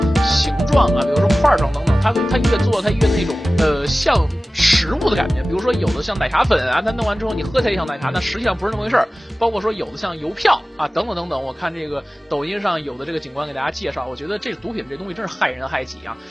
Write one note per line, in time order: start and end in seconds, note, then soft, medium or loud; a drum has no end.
0.00 0.14 D2 medium
0.00 0.41 A#3 medium
0.00 0.41 D4 medium
0.00 0.41 E4 medium
0.00 0.42 A4 medium
0.00 0.17 E5 loud
0.00 closed hi-hat soft
0.00 high conga medium
0.15 0.34 D4 medium
0.15 0.34 A#4 loud
0.15 0.34 D5 loud
0.15 0.61 G5 loud
0.15 kick loud
0.15 snare loud
0.15 closed hi-hat loud
0.15 muted conga soft
0.31 0.42 D2 loud
0.31 closed hi-hat medium
0.44 0.57 G1 loud
0.44 closed hi-hat medium
0.59 0.71 F1 medium
0.59 2.44 D5 loud
0.59 closed hi-hat medium
0.59 high conga medium
0.59 low conga medium
0.72 0.97 G1 loud
0.72 1.46 A#3 medium
0.72 1.46 C4 medium
0.72 1.46 F4 medium
0.72 1.46 A4 medium
0.72 kick loud
0.72 closed hi-hat medium
0.72 muted conga soft
0.88 closed hi-hat medium
0.88 high conga medium
1.02 closed hi-hat medium
1.16 1.28 G2 loud
1.16 closed hi-hat medium
1.16 high conga medium
1.29 1.54 A1 loud
1.29 kick loud
1.29 snare loud
1.29 closed hi-hat loud
1.29 muted conga soft
1.29 high conga medium
1.45 closed hi-hat medium
1.58 1.83 A1 medium
1.58 closed hi-hat medium
1.58 muted conga soft
1.58 low conga medium
1.74 closed hi-hat medium
1.87 2.11 G2 loud
1.87 2.00 D4 medium
1.87 2.00 A#4 medium
1.87 2.00 D5 medium
1.87 kick loud
1.87 closed hi-hat loud
1.87 muted conga soft
1.87 low conga medium
2.02 closed hi-hat soft
2.15 2.22 A3 medium
2.15 2.70 C4 medium
2.15 2.29 D4 medium
2.15 2.70 F4 medium
2.15 2.70 A4 medium
2.15 2.29 A#4 medium
2.15 2.29 D5 loud
2.15 closed hi-hat medium
2.15 muted conga soft
2.22 2.73 A#3 medium
2.31 2.42 A1 medium
2.31 closed hi-hat soft
2.31 high conga medium
2.44 2.62 D4 loud
2.44 2.63 A#4 loud
2.44 2.62 D5 loud
2.44 kick loud
2.44 snare loud
2.44 closed hi-hat loud
2.44 muted conga soft
2.59 2.71 G2 loud
2.59 closed hi-hat medium
2.72 open hi-hat medium
2.72 muted conga soft
2.87 2.99 G1 loud
2.87 closed hi-hat medium
2.87 high conga medium
2.87 low conga medium
3.01 3.25 F1 loud
3.01 3.74 C4 medium
3.01 3.74 E4 medium
3.01 3.74 G4 medium
3.01 3.74 A4 medium
3.01 kick loud
3.01 closed hi-hat loud
3.01 crash loud
3.01 muted conga soft
3.16 high conga medium
3.30 closed hi-hat medium
3.30 muted conga soft
3.44 3.60 F2 loud
3.44 closed hi-hat medium
3.44 high conga medium
3.58 3.83 F1 loud
3.58 kick loud
3.58 snare loud
3.58 closed hi-hat loud
3.58 high conga medium
3.87 4.17 F1 medium
3.87 closed hi-hat medium
3.87 muted conga soft
3.87 low conga medium
4.02 closed hi-hat medium
4.15 4.40 F2 loud
4.15 kick loud
4.15 closed hi-hat medium
4.15 low conga medium
4.31 closed hi-hat soft
4.44 closed hi-hat medium
4.59 4.70 A1 medium
4.59 closed hi-hat soft
4.59 high conga medium
4.72 kick loud
4.72 snare loud
4.72 closed hi-hat medium
4.72 muted conga soft
4.88 4.99 A1 medium
4.88 high conga medium
5.01 5.14 G1 loud
5.01 5.93 C4 medium
5.01 5.93 E4 medium
5.01 5.93 F4 medium
5.01 5.93 A4 loud
5.01 closed hi-hat medium
5.01 muted conga soft
5.16 5.28 F1 medium
5.16 closed hi-hat soft
5.16 high conga medium
5.16 low conga medium
5.30 5.54 G1 loud
5.30 kick loud
5.30 closed hi-hat loud
5.45 high conga medium
5.58 closed hi-hat medium
5.58 muted conga soft
5.73 5.88 G2 loud
5.73 closed hi-hat medium
5.73 high conga medium
5.86 6.11 G1 medium
5.86 kick loud
5.86 snare loud
5.86 closed hi-hat loud
5.86 muted conga soft
5.86 high conga medium
6.15 6.46 G1 medium
6.15 closed hi-hat medium
6.15 muted conga soft
6.15 low conga medium
6.31 closed hi-hat medium
6.44 6.68 G2 medium
6.44 kick loud
6.44 closed hi-hat medium
6.44 low conga medium
6.59 closed hi-hat soft
6.73 6.87 F5 medium
6.73 closed hi-hat medium
6.88 6.99 G1 medium
6.88 7.00 G5 medium
6.88 closed hi-hat soft
6.88 high conga medium
7.01 7.54 A5 medium
7.01 kick loud
7.01 snare loud
7.01 closed hi-hat medium
7.01 muted conga soft
7.16 7.28 G1 medium
7.16 high conga medium
7.29 7.43 A1 medium
7.29 7.48 C4 medium
7.29 7.48 E4 medium
7.29 7.48 F4 medium
7.29 7.49 A4 loud
7.29 closed hi-hat medium
7.29 muted conga soft
7.44 7.56 A#1 loud
7.44 closed hi-hat medium
7.44 high conga medium
7.44 low conga medium
7.58 7.83 C2 loud
7.58 8.31 A#3 medium
7.58 8.31 D4 medium
7.58 7.65 D#4 medium
7.58 8.32 A4 loud
7.58 kick loud
7.58 closed hi-hat loud
7.58 muted conga soft
7.65 8.35 E4 medium
7.74 high conga medium
7.87 closed hi-hat medium
7.87 muted conga soft
8.02 8.17 C3 medium
8.02 closed hi-hat medium
8.02 high conga medium
8.15 8.40 C2 loud
8.15 kick loud
8.15 snare loud
8.15 closed hi-hat loud
8.15 muted conga soft
8.15 high conga medium
8.44 8.68 C2 medium
8.44 closed hi-hat medium
8.44 low conga medium
8.60 closed hi-hat medium
8.73 8.97 C3 loud
8.73 kick loud
8.73 closed hi-hat loud
8.73 low conga medium
8.88 closed hi-hat soft
9.01 closed hi-hat medium
9.16 9.28 D2 loud
9.16 closed hi-hat soft
9.16 high conga medium
9.30 kick loud
9.30 snare loud
9.30 closed hi-hat loud
9.45 9.56 D2 loud
9.45 high conga soft
9.58 9.71 G1 loud
9.58 9.77 A#3 medium
9.58 9.77 D4 medium
9.58 9.77 E4 medium
9.58 9.77 A4 loud
9.58 closed hi-hat medium
9.58 muted conga soft
9.73 9.85 F1 loud
9.73 closed hi-hat soft
9.73 high conga medium
9.73 low conga medium
9.86 10.11 G1 loud
9.86 10.60 A#3 medium
9.86 10.60 C4 medium
9.86 10.60 F4 medium
9.86 10.60 A4 loud
9.86 kick loud
9.86 closed hi-hat loud
9.86 muted conga soft
10.02 closed hi-hat soft
10.02 high conga medium
10.16 closed hi-hat medium
10.16 muted conga soft
10.30 10.46 G2 medium
10.30 closed hi-hat medium
10.30 high conga medium
10.43 10.68 A1 medium
10.43 kick loud
10.43 snare loud
10.43 closed hi-hat loud
10.43 high conga medium
10.59 closed hi-hat soft
10.72 10.97 A1 medium
10.72 closed hi-hat medium
10.72 low conga medium
10.88 closed hi-hat medium
11.01 11.14 G2 loud
11.01 kick loud
11.01 closed hi-hat medium
11.01 muted conga soft
11.01 low conga medium
11.16 closed hi-hat soft
11.30 11.43 A1 medium
11.30 closed hi-hat medium
11.30 muted conga soft
11.45 11.56 A1 medium
11.45 11.56 D4 medium
11.45 11.56 A#4 medium
11.45 11.56 D5 medium
11.45 closed hi-hat soft
11.45 high conga medium
11.58 11.71 D2 loud
11.58 kick loud
11.58 snare loud
11.58 closed hi-hat medium
11.73 closed hi-hat soft
11.73 high conga soft
11.86 12.00 G1 loud
11.86 12.05 A#3 medium
11.86 12.06 C4 medium
11.86 12.05 D4 medium
11.86 12.06 F4 medium
11.86 12.06 G4 loud
11.86 12.05 A#4 loud
11.86 12.05 D5 loud
11.86 open hi-hat medium
11.86 muted conga soft
12.02 12.14 F1 medium
12.02 closed hi-hat soft
12.02 high conga medium
12.02 low conga medium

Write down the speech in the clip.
形状啊，比如说块状等等，它它越做它越那种呃像食物的感觉，比如说有的像奶茶粉啊，它弄完之后你喝起来像奶茶，那实际上不是那么回事儿。包括说有的像邮票啊等等等等，我看这个抖音上有的这个警官给大家介绍，我觉得这毒品这东西真是害人害己啊。